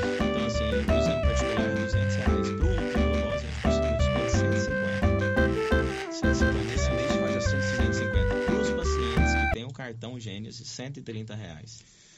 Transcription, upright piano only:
0.02 B3 D4 G4
0.19 B3 D4 G4
0.89 B3 D4 G4
1.40 C4 E4 G4
1.58 C4 E4 A4
2.26 C4 E4 G4
2.78 B3 D4 G4
2.95 B3 D4 G4
3.64 B3 D4 G4
4.16 C4 E4 G4
4.34 C4 E4 G4
5.02 C4 E4 G4
5.36 C4 E4 G4
5.70 C4 E4 G4
6.22 C4 E4 G4
6.40 C4 E4 G4
6.91 C4 E4 G4
7.09 C4 E4 G4
7.78 C4 E4 G4
8.30 B3 D4 G4
8.48 B3 D4 G4
9.17 B3 D4 E4

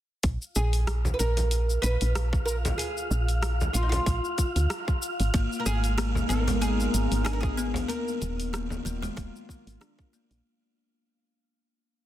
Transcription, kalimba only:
5.34 A#3
5.98 A#3
6.30 B3
6.48 G#3
6.61 A#3
7.25 D4
7.57 B3
7.89 A#3
8.53 A#3
8.85 A#3
9.03 G#3
9.17 A#3
9.81 D4
10.13 A#3

